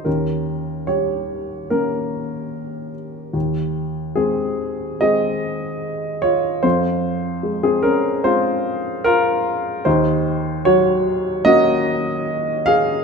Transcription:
<<
  \new Staff \with { instrumentName = "Upright piano" } { \time 4/4 \key ees \dorian \tempo 4 = 74 <des' bes'>4 <g' des''>4 <des' bes'>4. r8 | r4 <c' aes'>4 <aes' ees''>4. <f' des''>8 | <f' c''>4~ <f' c''>16 <c' aes'>16 <des' bes'>8 <f' c''>4 <f' bes'>4 | <ees' c''>4 <ges' des''>4 <ges' ees''>4. <aes' f''>8 | }
  \new Staff \with { instrumentName = "Upright piano" } { \clef bass \time 4/4 \key ees \dorian ees,4 g4 bes2 | ees,4 aes4 <aes c'>2 | f,4 aes4 <aes c'>2 | ees,4 ges4 <bes des'>2 | }
>>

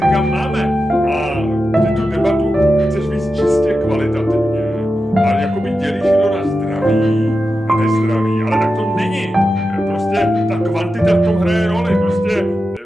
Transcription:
\new Staff \with { instrumentName = "Grand piano" } { \time 3/4 \key d \dorian \tempo 4 = 72 << { g''4 f''4 e''4 | d''4 a'2 | f''4 d''4 c''4 | c'''4 a''4 g''4 |
f''4 d''4 b'4 | } \\ { d,8 a8 <c' f'>8 a,8 cis,8 <e' g'>8 | d,8 a8 <d' f'>8 a,8 <d' f'>8 a8 | g,8 b8 <d' g'>8 d8 a,8 <c' e'>8 | a,8 a8 <d' fis'>8 fis8 g,8 <d' g'>8 |
a,8 <f' c''>8 f,8 <f' c''>8 g,8 <f' g'>8 | } >> }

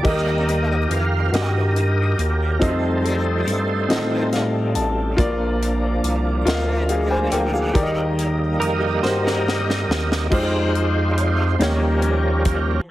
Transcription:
<<
  \new Staff \with { instrumentName = "Clean electric guitar" } { \time 6/8 \key ees \major \tempo 4. = 47 r2. | r2. | r2. | r4 bes'8 c''16 bes'4~ bes'16 |
r2. | }
  \new Staff \with { instrumentName = "Grand piano" } { \time 6/8 \key ees \major << { r2. | r2 f''8 a''8 | r2 <aes' f''>16 <c'' aes''>16 <bes' g''>16 <aes' f''>16~ | <aes' f''>16 r2 r8. |
r2. | } \\ { <g' bes' ees''>4~ <g' bes' ees''>16 r16 <ges' g' bes' ees''>4~ <ges' g' bes' ees''>16 r16 | <c' ees' f' a' ees''>4~ <c' ees' f' a' ees''>16 r16 <c' ees' f' a' ees''>4~ <c' ees' f' a' ees''>16 r16 | <f' bes' d''>4~ <f' bes' d''>16 r16 <f' bes' ees'' f''>4~ <f' bes' ees'' f''>16 r16 | <g' bes' d'' ees''>4~ <g' bes' d'' ees''>16 r16 <ges' g' bes' c''>4~ <ges' g' bes' c''>16 r16 |
<aes ees' f' g' c''>4~ <aes ees' f' g' c''>16 r16 <bes des' ees' g' des''>4~ <bes des' ees' g' des''>16 r16 | } >> }
  \new Staff \with { instrumentName = "Grand piano" } { \clef bass \time 6/8 \key ees \major ees4. r4. | r2. | bes,4. r4. | ees4. r4. |
r4. ees4. | }
  \new Staff \with { instrumentName = "Tonewheel organ" } { \time 6/8 \key ees \major << { ees''4 f''8 ees''4 bes'8 | c''2 r4 | r2. | r4 ees''2 |
c''4. bes'4. | } \\ { <g' bes'>4. <g' bes'>4. | a'2 r4 | r2. | r4 <g' bes'>2 |
<ees' f'>4. <des' g'>4. | } >> }
  \new Staff \with { instrumentName = "Tonewheel organ" } { \time 6/8 \key ees \major <g bes ees'>8 r2 r8 | <g a ees'>2. | <f bes d'>2. | <g bes ees'>2~ <g bes ees'>8 <g bes ees'>8 |
<aes g'>4. <f g>4. | }
  \new Staff \with { instrumentName = "Analog synth bass" } { \clef bass \time 6/8 \key ees \major ees,4 f,8 g,4 ees,8 | f,4 g,8 a,4 a,,8 | bes,,4 c,8 d,4 d,8 | ees,4 f,8 g,4 ees,8 |
f,4. ees,4. | }
  \new DrumStaff \with { instrumentName = "Drums" } \drummode { \time 6/8 <cymc bd>8 hh8 hh8 <hh sn>8 hh8 hh8 | <hh bd>8 hh8 hh8 <hh sn>8 <hh sn>8 hh8 | <hh bd>8 hh8 hh8 <hh sn>8 hh8 hh8 | <hh bd>8 hh8 hh8 sn16 sn16 sn16 sn16 sn16 sn16 |
<cymc bd>8 hh8 hh8 <hh sn>8 hh8 <hh bd>8 | }
>>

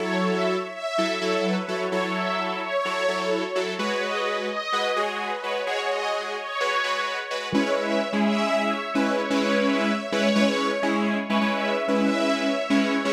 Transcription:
<<
  \new Staff \with { instrumentName = "Supersaw synth" } { \time 4/4 \key cis \minor \tempo 4 = 128 cis''8 e''8 r8 e''8. r16 cis''16 r16 b'16 r16 cis''16 r16 | cis''8 e''8 r8 cis''4 r4. | cis''8 dis''8 r8 dis''8. r16 cis''16 r16 b'16 r16 cis''16 r16 | cis''8 dis''8 r8 cis''4 r4. |
cis''8 e''8 r8 e''8. r16 cis''16 r16 b'16 r16 cis''16 r16 | cis''8 e''8 r8 cis''4 r4. | cis''8 e''8 r8 e''8. r16 cis''16 r16 b'16 r16 cis''16 r16 | }
  \new Staff \with { instrumentName = "Analog polysynth" } { \time 4/4 \key cis \minor <fis e' a'>4 r4 <fis e' a'>16 r16 <fis e' a'>8. r16 <fis e' a'>16 r16 | <fis e' a'>4. r8 <fis e' a'>16 r16 <fis e' a'>8. r16 <fis e' a'>16 r16 | <gis fis' b'>4. r8 <gis fis' b'>16 r16 <gis fis' gis'>8. r16 <gis fis' b'>16 r16 | <gis fis' gis'>4. r8 <gis fis' b'>16 r16 <gis fis' b'>8. r16 <gis fis' b'>16 r16 |
<gis cis' e' b'>16 <gis cis' e' b'>8. r16 <gis cis' e' gis'>4~ <gis cis' e' gis'>16 r8 <gis cis' e' b'>8 r16 <gis cis' e' b'>16~ | <gis cis' e' b'>4 r8 <gis cis' e' b'>16 r16 <gis cis' e' b'>8. r16 <gis cis' e' gis'>8. r16 | <gis cis' e' b'>16 <gis cis' e' b'>8. r16 <gis cis' e' b'>4~ <gis cis' e' b'>16 r8 <gis cis' e' cis''>8 r16 <gis cis' e' cis''>16 | }
>>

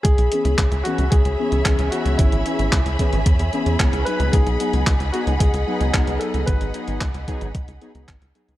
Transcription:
<<
  \new Staff \with { instrumentName = "String section" } { \time 4/4 \key cis \minor \tempo 4 = 112 << { <gis' b''>1~ | <gis' b''>1~ | <gis' b''>1~ | <gis' b''>1 | } \\ { <cis'' e''>1~ | <cis'' e''>1 | <dis'' fis''>1~ | <dis'' fis''>1 | } >> }
  \new Staff \with { instrumentName = "Grand piano" } { \time 4/4 \key cis \minor gis'4. fis'8 gis'4. fis'8 | e'2 r4. b'8 | gis'4. fis'8 gis'4. a'8 | b'2 r2 | }
  \new Staff \with { instrumentName = "Analog polysynth" } { \time 4/4 \key cis \minor r8 <e b cis' gis'>8 r8 <e b cis' gis'>16 r8. <e b cis' gis'>8 <e b cis' gis'>8 <e b cis' gis'>8~ | <e b cis' gis'>8 <e b cis' gis'>8 r8 <e b cis' gis'>16 r8. <e b cis' gis'>8 <e b cis' gis'>8 <fis b dis' gis'>8~ | <fis b dis' gis'>8 <fis b dis' gis'>8 r8 <fis b dis' gis'>16 r8. <fis b dis' gis'>8 <fis b dis' gis'>8 <fis b dis' gis'>8~ | <fis b dis' gis'>8 <fis b dis' gis'>8 r8 <fis b dis' gis'>16 r8. <fis b dis' gis'>16 <fis b dis' gis'>16 r8 <fis b dis' gis'>8 | }
  \new Staff \with { instrumentName = "Analog synth bass" } { \clef bass \time 4/4 \key cis \minor cis,16 b,,16 r16 cis,16 cis,16 cis,16 r16 cis,16 cis,16 cis,16 r16 cis,16 cis,16 cis,16 r16 cis,16 | gis,,16 gis,,16 r16 gis,,16 cis,16 cis,16 r16 gis,,16 e,16 e,16 r16 e,16 cis,16 cis,16 r16 cis,16 | cis,16 b,,16 r16 cis,16 cis,16 cis,16 r16 cis,16 cis,16 cis,16 r16 cis,16 cis,16 cis,16 r16 cis,16 | gis,,16 gis,,16 r16 gis,,16 cis,16 cis,16 r16 gis,,16 b,,16 cis,16 r16 cis,16 gis,,16 cis,16 r16 cis,16 | }
  \new DrumStaff \with { instrumentName = "Drums" } \drummode { \time 4/4 <hh bd>16 hh16 hh16 hh16 <hc hh bd>16 hh16 hh16 hh16 <hh bd>16 hh8 hh16 <hc hh bd>16 hh16 hh16 hh16 | <hh bd>16 hh16 hh16 hh16 <hc hh bd>16 hh16 <hh bd>16 hh16 <hh bd>16 hh16 hh16 hh16 <hc hh bd>16 hh16 hh16 hh16 | <hh bd>16 hh16 hh16 hh16 <hc hh bd>16 hh16 hh16 hh16 <hh bd>16 hh8 hh16 <hc hh bd>16 hh16 hh16 hh16 | <hh bd>16 hh16 hh16 hh16 <hc hh bd>16 hh16 <hh bd>16 hh16 <hh bd>16 hh16 hh16 hh16 <hc hh bd>16 hh16 hh16 hh16 | }
>>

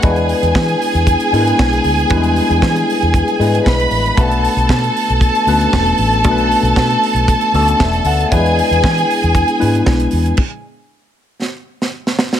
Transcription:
<<
  \new Staff \with { instrumentName = "Violin section" } { \time 4/4 \key e \mixolydian \tempo 4 = 116 <gis' gis''>1~ | <gis' gis''>2. <b' b''>4 | <a' a''>1~ | <a' a''>1 |
<gis' gis''>1 | r1 | }
  \new Staff \with { instrumentName = "Tine electric piano" } { \time 4/4 \key e \mixolydian << { r1 | r1 | r1 | r2 r8 d''8 e''8 fis''8 |
r1 | r1 | } \\ { <gis b d' e' b'>4. r4 <gis b d' e' ais' b'>4 r8 | <g gis b d' e' b'>4. r4 <gis b d' e' b'>4 r8 | <a b cis' d' fis' b'>4. r4 <a b cis' d' fis' b'>4 r8 | <a b d' fis' a' b'>4. r4 <a b cis' d' fis' a'>4 r8 |
<fis gis b d' e' b'>4. r4 <gis b d' e' b'>4 r8 | r1 | } >> }
  \new Staff \with { instrumentName = "Fingered electric bass" } { \clef bass \time 4/4 \key e \mixolydian e,8. e,16 e8 r16 e,8 r16 gis,8 b,,8 d,8 | e,8. e,16 e8 r16 e,8 r16 gis,8 b,,8 a,,8 | b,,8. b,,16 b,8 r16 b,,8 r16 d,8 e,,8 a,,8 | b,,8. b,,16 b,8 r16 b,,8 r16 d,8 e,,8 d,8 |
e,8. e,16 e8 r16 e,8 r16 gis,8 b,,8 e,8 | r1 | }
  \new DrumStaff \with { instrumentName = "Drums" } \drummode { \time 4/4 <hh bd>16 hh16 hho16 hh16 <bd sn>16 hh16 hho16 hh16 <hh bd>16 hh16 hho16 hh16 <bd sn>16 hh16 hho16 hh16 | <hh bd>16 hh16 hho16 hh16 <bd sn>16 hh16 hho16 hh16 <hh bd>16 hh16 hho16 hh16 <bd sn>16 hh16 hho16 hh16 | <hh bd>16 hh16 hho16 hh16 <bd sn>16 hh16 hho16 hh16 <hh bd>16 hh16 hho16 hh16 <bd sn>16 hh16 hho16 hh16 | <hh bd>16 hh16 hho16 hh16 <bd sn>16 hh16 hho16 hh16 <hh bd>16 hh16 hho16 hh16 <bd sn>16 hh16 hho16 hh16 |
<hh bd>16 hh16 hho16 hh16 <bd sn>16 hh16 hho16 hh16 <hh bd>16 hh16 hho16 hh16 <bd sn>16 hh16 hho16 hh16 | <cymc bd>4 r4 sn8. sn16 r16 sn16 sn16 sn16 | }
>>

